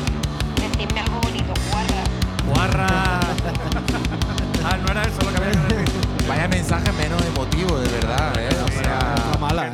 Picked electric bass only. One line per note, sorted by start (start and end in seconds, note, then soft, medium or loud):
0.07 0.18 D2 loud
0.23 0.34 D2 loud
0.40 0.52 D2 medium
0.57 0.68 G2 medium
0.73 0.84 D2 medium
0.89 1.01 D2 medium
1.06 1.17 D2 medium
1.23 1.34 A1 medium
1.39 1.50 A1 medium
1.55 1.70 B1 loud
1.72 1.87 B1 medium
1.89 2.03 B1 medium
2.05 2.20 B1 medium
2.22 2.36 F#2 medium
2.39 2.53 B1 medium
2.55 2.70 B1 medium
2.72 2.86 F#2 medium
2.89 3.03 B1 medium
3.05 3.19 B1 medium
3.22 3.36 B1 medium
3.38 3.53 B1 medium
3.55 3.69 B1 medium
3.71 3.86 B1 medium
3.88 4.02 B1 medium
4.04 4.23 A1 medium
4.21 4.36 G1 loud
4.38 4.52 G1 medium
4.54 4.68 G1 medium
4.70 4.85 G1 medium
4.87 5.02 D2 loud
5.04 5.18 G1 medium
5.20 5.35 G1 medium
5.37 5.51 D2 medium
5.53 5.68 G1 medium
5.70 5.84 G1 medium
5.86 6.01 G1 medium
6.02 6.17 G1 medium
6.19 6.34 G1 medium
6.35 6.50 G1 medium
6.52 6.66 G1 medium
6.68 6.83 G1 medium
6.86 7.00 G1 medium
7.02 7.16 G1 medium
7.19 7.33 G1 medium
7.35 7.49 G1 medium
7.52 7.66 D2 medium
7.69 7.83 G1 medium
7.85 7.99 G1 medium
8.01 8.16 D2 medium
8.18 8.32 G1 medium
8.34 8.48 G1 medium
8.50 8.65 G1 medium
8.67 8.81 G1 medium
8.84 8.98 G1 loud
9.01 9.15 G1 medium
9.16 9.31 G1 medium
9.33 9.48 G1 medium
9.49 9.58 G1 loud